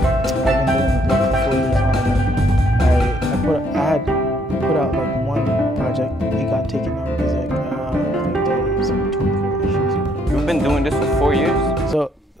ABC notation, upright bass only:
X:1
M:4/4
L:1/16
Q:1/4=140
K:C
V:1 name="Upright bass" clef=bass
C,,3 C,,3 C,,4 G,,2 z3 C,, | G,,,3 G,,,3 G,,,4 D,,2 z3 G,,, | C,,6 C,3 G,, C,4 C,2 | A,,,6 A,,3 E,, A,,4 A,,2 |
D,,6 D,3 A,,, D,4 D,2 | G,,,6 G,,3 D,, G,,4 G,,2 | C,,6 C,3 G,, C,4 A,,,2 |]